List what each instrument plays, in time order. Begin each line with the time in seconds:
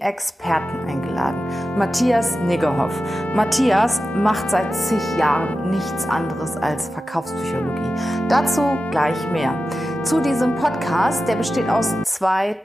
0.41 tuba F2, trombone C3, french horn F3, flugelhorn A3, trumpet A4
0.85 trumpet F4
2.13 trombone D3, french horn G3, flugelhorn A#3, trumpet A#4
2.56 trumpet A4
3.84 tuba E2, trombone G3, french horn A#3, flugelhorn C4, trumpet G4
4.70 trumpet A4
5.55 trumpet G4
7.25 tuba F2, trombone A3, french horn A3, trumpet A4
7.66 trumpet F4
8.92 tuba G1, trombone E3, french horn A#3, flugelhorn A#3, trumpet A4
9.36 trumpet G4
10.62 tuba A1, trombone F3, french horn A3, flugelhorn C4, trumpet F4
11.46 trumpet G4